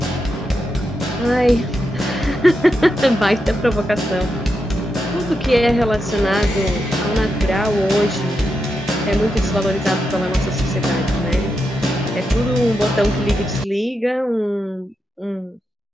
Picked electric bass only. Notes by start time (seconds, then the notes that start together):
0.00 F1
0.25 A1
0.50 G1
0.74 G1
0.99 G1
1.23 G1
1.48 G1
1.73 C2
1.98 C2
2.22 D2
2.46 D2
2.72 D2
2.97 D2
3.21 D2
3.46 D2
3.96 D2
4.21 D2
4.46 A#1
4.70 A#1
4.95 A#1
5.19 A#1
5.44 A1
5.69 D2
5.94 A1
6.43 D2
6.67 D2
6.92 D2
7.17 D2
7.40 A2
7.66 D2
7.90 D2
8.14 C3
8.39 D2
8.88 D2
9.12 D2
9.36 F2
9.62 D2
9.87 C3
10.10 D2
10.34 C2
10.58 C2
10.82 C2
11.07 C2
11.33 G2
11.57 C2
11.81 C2
12.06 A#2
12.30 C2
12.80 C2
13.04 C2
13.29 E2
13.54 C2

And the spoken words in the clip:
Ai, baita provocação tudo que é relacionado ao natural hoje é muito desvalorizado pela nossa sociedade, né? É tudo um botão que liga e desliga, um, um